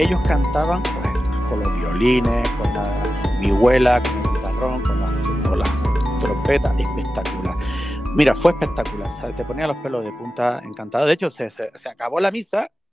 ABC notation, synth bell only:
X:1
M:4/4
L:1/8
Q:1/4=150
K:Bm
V:1 name="Synth bell"
a2 b a b c'3 | d'2 b c' b ^g3 | a2 b a b c'3 | e'2 c' d' c' b a b |
a2 b a b c'3 | d'2 b c' b ^g3 | a2 b a b c'3 | e'2 c' d' c' b a b |]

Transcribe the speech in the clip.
ellos cantaban pues con los violines, con la vihuela, con el guitarrón, con las, con las trompetas, espectacular. Mira, fue espectacular, ¿sabes? Te ponía los pelos de punta encantado. De hecho, se, se, se acabó la misa